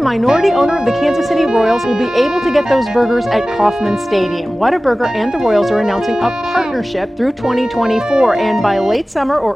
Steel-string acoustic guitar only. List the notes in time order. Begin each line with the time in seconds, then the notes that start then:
Already playing: A#3 G4
0.02 C3
0.26 A#2 F3 D4 F4
0.61 F4
0.86 A#2
1.25 F4
1.45 F2
1.83 C4
2.06 F2
2.42 C4
2.64 A#2
3.02 F4
3.24 A#2
3.62 F4
3.85 A#2 D4
4.22 D4
4.46 A#2
5.04 A#2
5.39 F4
5.62 A#2
5.98 F4
6.21 A#2 D4
6.56 D4
6.80 A#2
7.38 A#2
7.74 F4
7.97 A#2
8.35 F4
8.58 A#2 D4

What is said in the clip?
minority owner of the Kansas City Royals will be able to get those burgers at Kauffman Stadium. Whataburger and the Royals are announcing a partnership through 2024, and by late summer or